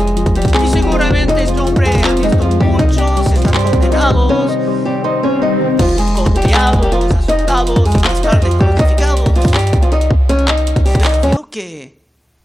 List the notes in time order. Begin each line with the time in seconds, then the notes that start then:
Already playing: F1 F2
0.00 G#3 G#4
0.07 closed hi-hat
0.16 F3, closed hi-hat
0.26 F1, kick, closed hi-hat
0.35 G3 G4, closed hi-hat
0.42 C2, kick, closed hi-hat
0.45 closed hi-hat
0.48 closed hi-hat
0.50 closed hi-hat
0.54 G#3 C4 G#4, clap, closed hi-hat
0.59 closed hi-hat
0.67 closed hi-hat
0.73 F1 G#3, kick, closed hi-hat
0.82 G3 G4, closed hi-hat
0.92 F3 F4, closed hi-hat
1.01 closed hi-hat
1.10 F1 C3, kick
1.28 F2 D#4 D#5, closed hi-hat
1.39 closed hi-hat
1.47 F3 F4, closed hi-hat
1.57 closed hi-hat
1.67 F3, closed hi-hat
1.76 F2, kick, closed hi-hat
1.86 G#3 G#4, closed hi-hat
1.92 F1, kick, closed hi-hat
1.95 closed hi-hat
1.98 closed hi-hat
2.00 closed hi-hat
2.04 F3 C4 F4, clap, closed hi-hat
2.09 closed hi-hat
2.11 closed hi-hat
2.17 closed hi-hat
2.23 G#3 D#4 D#5, closed hi-hat
2.32 F2, kick, closed hi-hat
2.42 F3 F4, closed hi-hat
2.51 closed hi-hat
2.60 F2 C3 G3 G4, kick
2.79 C2 C3 D#4 D#5, kick, closed hi-hat
2.89 closed hi-hat
2.98 G3 G4, closed hi-hat
3.08 closed hi-hat
3.17 G3, closed hi-hat
3.26 C2, kick, closed hi-hat
3.36 F3 F4, closed hi-hat
3.42 G2, kick, closed hi-hat
3.45 closed hi-hat
3.48 closed hi-hat
3.50 G4, closed hi-hat
3.54 G3 C5, clap, closed hi-hat
3.59 closed hi-hat
3.61 closed hi-hat
3.67 closed hi-hat
3.72 C2 C4, kick, closed hi-hat
3.82 F3 F4, closed hi-hat
3.92 G3 D#4 D#5, closed hi-hat
4.01 closed hi-hat
4.11 C2 D#3, kick
4.29 C3 C#4 C#5, swell
4.48 D#4 D#5
4.67 G3
4.85 G3 G4
5.04 D#4 C5 D#5
5.23 C4 C#4 C#5
5.42 G3 D#4 D#5
5.61 D#3
5.79 F1 F3 F4, kick, closed hi-hat, crash
5.89 closed hi-hat
5.98 G#3 G#4, closed hi-hat
6.08 closed hi-hat
6.17 closed hi-hat
6.26 F1, kick, closed hi-hat
6.36 G3 G4, closed hi-hat
6.42 C2, kick, closed hi-hat
6.45 closed hi-hat
6.48 closed hi-hat
6.50 closed hi-hat
6.54 G#3 G#4, clap, closed hi-hat
6.59 closed hi-hat
6.61 closed hi-hat
6.67 closed hi-hat
6.73 F1, kick, closed hi-hat
6.83 G3 G4, closed hi-hat
6.92 F3 F4, closed hi-hat
7.01 closed hi-hat
7.11 F1, kick
7.28 D#4 D#5, closed hi-hat
7.39 closed hi-hat
7.47 F3 F4, closed hi-hat
7.57 closed hi-hat
7.67 closed hi-hat
7.76 F2, kick, closed hi-hat
7.86 G#3 G#4, closed hi-hat
7.92 F1, kick, closed hi-hat
7.95 closed hi-hat
7.98 closed hi-hat
8.00 closed hi-hat
8.04 F3 F4, clap, closed hi-hat
8.09 closed hi-hat
8.11 closed hi-hat
8.17 closed hi-hat
8.23 D#4 D#5, closed hi-hat
8.32 F2, kick, closed hi-hat
8.42 F3 F4, closed hi-hat
8.51 closed hi-hat
8.61 F2 G3 G4, kick
8.79 C2 D#4 D#5, kick, closed hi-hat
8.89 closed hi-hat
8.98 G3 G4, closed hi-hat
9.07 closed hi-hat
9.17 closed hi-hat
9.26 C2, kick, closed hi-hat
9.35 F3 F4, closed hi-hat
9.42 closed hi-hat
9.45 G2, kick, closed hi-hat
9.48 closed hi-hat
9.50 closed hi-hat
9.54 G3 G4, clap, closed hi-hat
9.59 closed hi-hat
9.61 closed hi-hat
9.67 closed hi-hat
9.73 C2, kick, closed hi-hat
9.82 F3 F4, closed hi-hat
9.92 D#4 D#5, closed hi-hat
10.01 closed hi-hat
10.11 C2, kick
10.29 C#4 C#5, closed hi-hat
10.39 closed hi-hat
10.48 D#4 D#5, clap, closed hi-hat
10.58 closed hi-hat
10.67 closed hi-hat
10.76 C2, kick, closed hi-hat
10.85 G3 G4, open hi-hat
10.95 C2, kick, closed hi-hat
11.00 closed hi-hat
11.04 D#4 D#5, clap, closed hi-hat
11.09 closed hi-hat
11.14 closed hi-hat
11.23 D#2 C#4 C#5, closed hi-hat
11.32 G2, kick, closed hi-hat